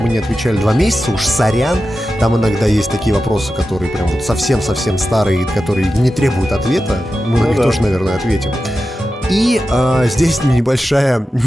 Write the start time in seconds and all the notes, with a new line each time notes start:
Already playing: E2 E3 B3
0.09 B3 B4, closed hi-hat, muted conga, maracas
0.22 C#2, muted clean electric guitar stroke, cross-stick, low agogo
0.33 E3 G#4 B4, kick, maracas
0.56 E1 B3 G#4, closed hi-hat, high conga, maracas
0.69 cross-stick, low agogo
0.79 C#2 B2 B4, kick, maracas
0.92 C#5
1.02 G#4 D5, cross-stick, closed hi-hat, high conga, low agogo, maracas
1.14 G#1 E5
1.25 E3 D5, kick, cross-stick, high conga, low agogo, maracas
1.30 G#3
1.50 G#1 B3 C#5, closed hi-hat, muted conga, low conga, maracas
1.62 D5
1.73 A1 A2 A4, kick, cross-stick, low agogo, maracas
1.96 C#4 C#5, closed hi-hat, muted conga, maracas
2.08 G1 A4, cross-stick, low agogo
2.19 E3 G4 C#5, kick, maracas
2.42 A1 A4, closed hi-hat, high conga, maracas
2.46 C#4
2.55 cross-stick, low agogo
2.66 G1 E2 B4, kick, muted conga, maracas
2.78 C#5
2.90 G4 D5, cross-stick, closed hi-hat, low agogo, maracas
3.01 C#2 E5
3.13 B2 C#5, kick, cross-stick, high conga, low agogo, maracas
3.36 C#2 C#3 B4, closed hi-hat, muted conga, high conga, maracas
3.48 C#5
3.60 D2 D3, muted clean electric guitar stroke, kick, cross-stick, low agogo, maracas
3.84 F#4 A4, closed hi-hat, muted conga, maracas
3.95 C#2 F#4, cross-stick, low agogo
4.07 F#4 A4, muted steel-string acoustic guitar stroke, kick, maracas
4.30 D2 F#4, closed hi-hat, high conga, maracas
4.42 cross-stick, low agogo
4.53 C#2 A2 A4, kick, maracas
4.65 C#5
4.76 F#4 D5, cross-stick, closed hi-hat, high conga, low conga, low agogo, maracas
4.89 F#2 E5
5.01 A3 D4 D5, kick, cross-stick, high conga, low agogo, maracas
5.23 F#2 F#4 C#5, closed hi-hat, muted conga, low conga, maracas
5.36 D5
5.47 E2 G#4, kick, cross-stick, low agogo, maracas
5.71 B3 B4, closed hi-hat, muted conga, maracas
5.83 C#2, cross-stick, low agogo
5.95 E3 G#4, kick, maracas
6.18 E2 B3 G#4, closed hi-hat, high conga, maracas
6.30 cross-stick, low agogo
6.41 C#2 B2 B4, kick, muted conga, maracas
6.55 C#5
6.65 G#4 D5, cross-stick, closed hi-hat, low agogo, maracas
6.77 G#2 E5
6.88 E3 G#3 D5, kick, cross-stick, high conga, low agogo, maracas
7.12 G#2 B3 C#5, closed hi-hat, muted conga, high conga, maracas
7.25 D5
7.35 E2 G#4, kick, cross-stick, muted conga, low agogo, maracas
7.58 B4, muted steel-string acoustic guitar stroke, closed hi-hat, muted conga, maracas
7.69 C#2 G#4, cross-stick, low agogo
7.82 E3 B4, kick, maracas
8.05 E2 B3 G#4, closed hi-hat, high conga, maracas
8.18 cross-stick, low agogo
8.29 C#2 B2 B4, kick, muted conga, maracas
8.42 C#5
8.53 G#4 D5, cross-stick, closed hi-hat, high conga, low conga, low agogo, maracas
8.64 G#2 E5
8.76 F#2 D5, kick, cross-stick, high conga, low agogo, maracas
8.99 G#2 C#5, closed hi-hat, muted conga, low conga, maracas
9.12 D5
9.22 A1 A2 A4, kick, cross-stick, low agogo, maracas
9.45 C#5, closed hi-hat, muted conga, maracas
9.50 C#4
9.57 G1 A4, cross-stick, low agogo
9.67 C#5, kick, maracas
9.73 E3 G4
9.90 A1 A4, closed hi-hat, high conga, maracas
9.96 C#4
10.05 cross-stick, low agogo
10.15 G1 B4, kick, maracas
10.20 E2
10.27 C#5
10.38 D5, cross-stick, closed hi-hat, low agogo, maracas
10.42 G4
10.50 C#2 E5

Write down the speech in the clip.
мы не отвечали два месяца, уж сорян. Там иногда есть такие вопросы, которые прям вот совсем-совсем старые, которые не требуют ответа. Мы на Ну них да. тоже, наверное, ответим. И а, здесь небольшая,